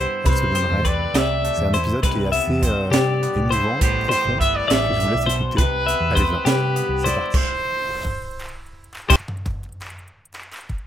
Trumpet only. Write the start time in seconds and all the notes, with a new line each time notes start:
Already playing: C5
0.28 C5
0.87 D5
1.17 E5
2.91 D5
3.51 C5
3.83 C5
4.11 C5
4.40 E5
4.56 D5
4.69 E5
5.58 B4
6.46 B4
7.05 D5
7.36 C5
9.09 G4